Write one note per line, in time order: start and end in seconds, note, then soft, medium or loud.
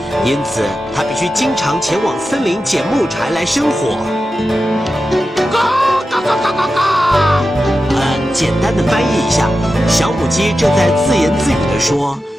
0.00 0.10 D3 medium
0.00 0.11 A3 medium
0.00 0.11 F4 medium
0.11 0.53 A2 medium
0.11 0.54 D3 medium
0.11 0.55 A3 medium
0.11 0.56 F4 medium
0.54 0.97 A2 medium
0.54 0.98 D3 medium
0.54 0.99 A3 medium
0.54 0.99 F4 medium
0.98 1.40 A2 medium
0.98 1.42 D3 medium
0.98 1.43 A3 medium
0.98 1.43 F4 medium
1.41 1.69 A2 medium
1.41 1.70 D3 medium
1.41 1.71 A3 medium
1.41 1.69 F4 medium
1.71 1.87 D3 soft
1.71 1.87 A3 soft
1.71 1.87 F4 medium
1.87 2.28 G2 medium
1.87 2.30 E3 medium
1.87 2.31 C4 medium
1.87 2.31 E4 medium
2.30 2.73 G2 medium
2.30 2.74 E3 medium
2.30 2.74 C4 medium
2.30 2.75 E4 medium
2.74 3.15 G2 medium
2.74 3.17 E3 medium
2.74 3.18 C4 medium
2.74 3.19 E4 medium
3.17 3.61 G2 medium
3.17 3.62 E3 medium
3.17 3.62 C4 medium
3.17 3.63 E4 medium
3.61 4.03 A2 medium
3.61 4.04 D3 medium
3.61 4.05 A3 medium
3.61 4.06 F4 medium
4.04 4.32 A2 medium
4.04 4.33 D3 medium
4.04 4.33 A3 medium
4.04 4.31 F4 medium
4.32 4.49 D3 soft
4.32 4.50 A3 soft
4.32 4.49 F4 medium
4.49 4.92 A2 medium
4.49 4.93 D3 medium
4.49 4.94 A3 medium
4.49 4.94 F4 medium
4.93 5.20 A2 medium
4.93 5.21 D3 medium
4.93 5.21 A3 medium
4.93 5.19 F4 medium
5.20 5.37 D3 soft
5.20 5.37 A3 soft
5.20 5.37 F4 medium
5.37 5.79 G2 medium
5.37 5.80 E3 medium
5.37 5.81 C4 medium
5.37 5.82 E4 medium
5.80 6.08 G2 medium
5.80 6.08 E3 medium
5.80 6.08 C4 medium
5.80 6.06 E4 medium
6.07 6.24 E3 soft
6.07 6.25 C4 soft
6.07 6.24 E4 medium
6.24 6.67 A2 medium
6.24 6.68 D3 medium
6.24 6.69 A3 medium
6.24 6.69 F4 medium
6.68 7.12 A2 medium
6.68 7.12 D3 medium
6.68 7.13 A3 medium
6.68 7.13 F4 medium
7.11 7.36 G1 medium
7.11 7.54 G2 medium
7.11 7.55 D3 medium
7.11 7.56 B3 medium
7.11 7.57 D4 medium
7.55 7.99 C2 medium
7.55 7.83 G2 medium
7.55 7.84 D3 medium
7.55 7.83 B3 medium
7.55 7.82 D4 medium
7.83 7.99 D3 soft
7.83 8.00 B3 soft
7.83 7.99 D4 soft
7.99 8.24 F1 loud
7.99 8.42 A2 medium
7.99 8.43 F3 medium
7.99 8.44 C4 medium
7.99 8.44 F4 medium
8.43 8.87 A1 medium
8.43 8.86 A2 medium
8.43 8.87 F3 medium
8.43 8.88 C4 medium
8.43 8.88 F4 medium
8.87 9.12 D2 loud
8.87 9.29 A2 medium
8.87 9.30 D3 medium
8.87 9.31 A3 medium
8.87 9.32 F4 medium
9.30 9.71 A1 medium
9.30 9.73 A2 medium
9.30 9.75 D3 medium
9.30 9.75 A3 medium
9.30 9.76 F4 medium
9.74 9.99 A1 loud
9.74 10.17 A2 medium
9.74 10.18 E3 medium
9.74 10.19 C4 medium
9.74 10.20 E4 medium
10.18 10.64 E2 medium
10.18 10.46 A2 medium
10.18 10.47 E3 medium
10.18 10.46 C4 medium
10.18 10.44 E4 medium
10.45 10.62 E3 soft
10.45 10.63 C4 soft
10.45 10.62 E4 soft
10.62 10.88 G1 loud
10.62 11.05 G2 medium
10.62 11.06 D3 medium
10.62 11.07 B3 medium
10.62 11.08 D4 medium
11.06 11.51 D2 medium
11.06 11.34 G2 medium
11.06 11.35 D3 medium
11.06 11.34 B3 medium
11.06 11.32 D4 medium
11.33 11.50 D3 soft
11.33 11.51 B3 soft
11.33 11.50 D4 medium
11.50 11.75 F1 loud
11.50 11.92 A2 medium
11.50 11.94 F3 medium
11.50 11.95 C4 medium
11.50 11.95 F4 medium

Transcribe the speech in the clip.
因此它必须经常前往森林捡木柴来生火。嘎嘎嘎嘎嘎嘎！呃，简单的翻译一下，小母鸡正在自言自语地说